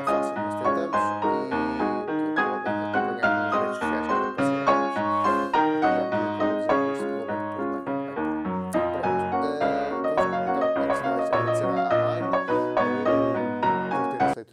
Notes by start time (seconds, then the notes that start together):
0.07 G#3 C#4 F4 D#5 G#5 D#6
0.36 G#2
0.64 G#3 C#4 F4 C#5 C#6
0.93 G#2 C5 G#5 C6
1.22 G#3 D#4 F#4 A#4 A#5
1.51 D#2
1.79 G#3 D#4 F#4 G#4 G#5
2.07 D#3
2.36 G#3 C4 F#4 G#5 D#6 G#6
2.66 G#2
2.94 G#3 C4 F#4 F#5 F#6
3.23 G#2 F5 F6
3.52 G#3 C4 F#4 D#5 C6 D#6
3.81 D#2
4.09 G#3 C4 F#4 C5 C6
4.38 C#3
4.67 G#3 C#4 F4 C#5 G#5 C#6
4.96 G#2
5.24 G#3 C#4 F4 C5 C6
5.53 D#3 A#4 G5 A#5
5.82 G3 C#4 D#4 F#4 D#5 F#5
6.12 G#2
6.40 G#3 C4 D#4 D#5
6.69 C#3 C#4 G#4 C#5
6.99 G#3 C#4 F4
7.28 G#2
7.58 G#3 C#4 F4
7.86 C#3
8.16 D#2 D#3
8.45 F#2 F#3
8.74 F2 F3 D#5
9.03 F#1 F#2 G#5
9.32 A#3 C#4 F#4 F#5
9.61 C#2 C#3 F5
9.90 A#3 C#4 F#4
10.04 D#5
10.17 F#1 F#2 C#5
10.33 F5
10.47 A#3 C#4 F#4 F#5
10.61 D#5
10.76 C#2 C#3
10.90 C#5
11.04 A#3 C#4 F#4 F5
11.18 D#5
11.33 A#1 A#2 C#5
11.47 D#5
11.62 F#3 C#4 F#4
11.76 F5
11.90 A#1 A#2 D#5
12.20 F#3 C#4 F#4
12.33 C#5
12.48 B2 D#4 B4
12.77 G#2 B3 C#5
13.05 A#2 C#4 D#5
13.34 G#2 B3
13.63 F#1 F#2 A#5
13.91 A#3 C#4 F#4 G#5
14.20 C#2 C#3 F#5